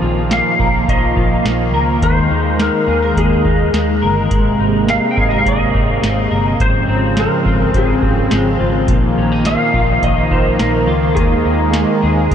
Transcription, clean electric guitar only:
Already playing: A#2
0.02 F4
0.29 A#3
0.59 A#4
0.88 D#3
1.17 F4
1.45 A#3
1.74 A#4
2.02 D#3
2.31 D#4
2.59 G#3
2.87 G#4
3.02 A#4
3.17 G#3
3.45 D#4
3.74 G#3
4.02 A#4
4.31 G#3
4.60 D#4
4.88 C4
5.16 G#4
5.30 A#4
5.45 C4
5.74 D#4
6.03 C4
6.31 A#4
6.60 G#2
6.88 C4
7.17 G#3
7.46 F4
7.74 F3
8.02 C4
8.31 G#3
8.60 F4
8.89 A#2
9.18 C#4
9.32 D#4
9.45 A#3
9.74 F4
10.02 D#3
10.31 D#4
10.59 A#3
10.87 F4
11.16 D#3
11.45 D#4
11.74 A#3
12.03 G#4
12.31 A#3

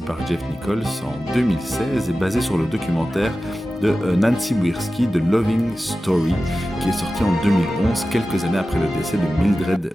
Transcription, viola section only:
0.18 C4
0.39 C4
0.61 C4
0.84 C4
1.06 C4
1.27 C4
1.50 C4
1.71 C4
1.92 C4
2.14 C4
2.36 C4
2.57 C4
2.79 C4
3.01 C4
3.22 C4
3.45 C4
3.67 C4
3.89 C4
4.09 C4
4.32 C4
4.54 C4
4.77 C4
4.99 C4
5.20 C4
5.43 C4
5.66 C4
5.89 C4
6.10 C4
6.31 C3 C4
6.76 F3
7.19 C3
7.42 G#3
7.63 F3
7.84 C3
8.28 F3
8.72 C3
8.94 G#3
9.18 F3
9.38 C#3 C#4

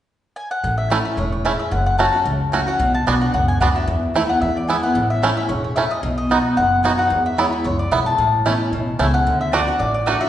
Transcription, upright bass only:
0.64 A1
1.17 E1
1.72 F#1
2.26 C#2
2.80 B1
3.07 B1
3.34 C#2
3.60 D2
3.88 E2
4.41 E2
4.96 A1
5.49 E1
6.03 B1
6.57 F#1
7.11 E2
7.65 C#2
7.92 B1
8.18 A1
8.72 B1
8.99 C#2
9.26 D2
9.79 A1

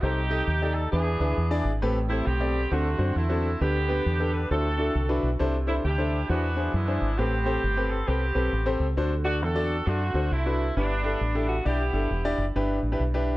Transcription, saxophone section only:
0.02 D#4 G4
0.74 A4
0.92 B3 D4 G#4
2.09 E4
2.26 B3 C4 G4
2.72 A3 C4 F#4
3.16 A3 C4 E4
3.62 B3 D4 G4
4.34 B4
4.52 C4 F#4 A4
5.67 E4
5.85 D4 E4 G4
6.30 B3 D4 F#4
6.74 G#3 B3 E4
7.18 B3 C4 G4
7.90 A4
8.08 B3 C4 G4
9.25 F#4
9.42 C4 F#4 A4
9.87 A3 C4 F#4
10.32 A3 C4 E4
10.77 B3 D4
11.49 F#4
11.66 B3 E4 G4

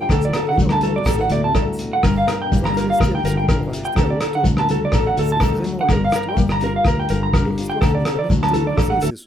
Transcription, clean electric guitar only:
0.00 G5
0.12 A4
0.25 D5
0.36 A4
0.49 F#5
0.72 A5
0.83 A4
0.96 D5
1.08 A4
1.21 F#5
1.32 D5
1.44 A5
1.55 A4
1.93 F#5
2.04 A#4
2.17 F5
2.27 A#4
2.42 G5
2.66 A#5
2.77 A#4
2.90 F5
3.00 A#4
3.15 G5
3.25 A#4
3.37 G5
3.49 A#4
3.85 G5
3.98 A4
4.10 D5
4.22 A4
4.35 F#5
4.59 A5
4.71 A4
4.85 D5
4.95 A4
5.07 F#5
5.19 A4
5.32 A5
5.44 A4
5.81 F#5
5.93 A#4
6.05 F5
6.16 A#4
6.29 G5
6.52 A#5
6.64 A#4
6.76 F5
6.88 A#4
7.00 G5
7.10 A#4
7.23 A#5
7.34 A#4
7.70 G5
7.81 A4
7.95 D5
8.07 A4
8.19 D5
8.43 A5
8.53 A4
8.67 D5
8.77 A4
8.90 F#5
9.03 A4

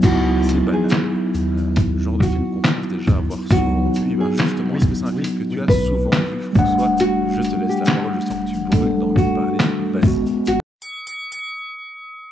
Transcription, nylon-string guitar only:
0.04 F#4
0.73 G#4
2.22 F#4
3.52 F#4
4.20 G#4
5.69 B4
7.00 F#4
7.69 G4
9.18 F#4
10.48 F#4

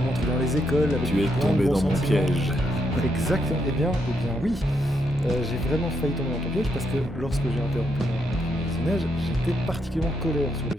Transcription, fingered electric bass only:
Already playing: B0
0.22 E1
1.23 B0
1.57 B0
1.91 C#1
2.58 B0
2.92 E1
3.25 D1
3.94 B0
4.26 B0
4.61 C#1
5.28 B0
5.62 E1
6.64 B0
6.96 B0
7.32 C#1
7.98 B0
8.33 E1
9.34 B0
9.67 B0
10.02 C#1
10.69 B0

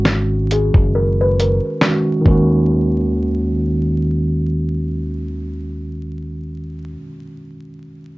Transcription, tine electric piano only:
Already playing: D#3 G#3 C#4 F#4
1.81 D#3 G#3 C#4 F#4
2.21 D#3 G#3
2.27 C#4 F#4

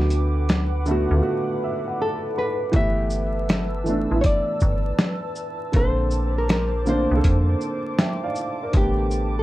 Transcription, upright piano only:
Already playing: D3 A3 B3 F#4
0.86 D3 A3 B3
0.91 F#4
1.11 D3 A3 B3
1.16 F4
1.23 F#4
1.64 E5
1.88 F#5
2.02 A5
2.38 B5
2.72 E3 A3 B3
2.77 G4
3.84 E3 A3 B3
3.89 D4
4.11 E3 A3 B3
4.16 E4
5.72 D3 A#3 C4
5.77 A4
6.85 D3 A#3 C4
6.90 D4
7.12 D3 A#3 C4
7.17 A4
7.99 E5 G5
8.24 D5 F5
8.63 A#4 D5
8.73 D3 A3 B3
8.78 G4

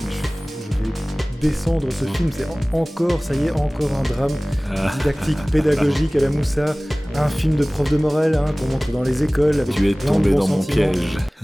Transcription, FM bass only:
0.00 G1
0.71 G1
1.43 G1
1.67 G1
1.80 G1
2.04 G2
2.14 G1
2.27 G1
2.51 A#1
3.23 A#1
3.57 A#1
3.81 G1
4.29 G1
4.52 F1
5.13 G1
5.48 G1
5.61 G1
5.85 G2
5.95 G1
6.09 G1
6.32 A#1
7.04 A#1
7.38 A#1
7.62 G1
8.33 G1
9.05 G1
9.29 G1
9.42 G1
9.66 G2
9.76 G1
9.89 G1
10.13 A#1
10.85 A#1
11.19 A#1

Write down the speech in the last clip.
mais je, vais descendre ce film, c'est encore, ça y est, encore un drame ah. didactique, pédagogique à la Moussa, un film de prof de morale hein, qu'on montre dans les écoles avec tu es plein tombé de dans mon piège.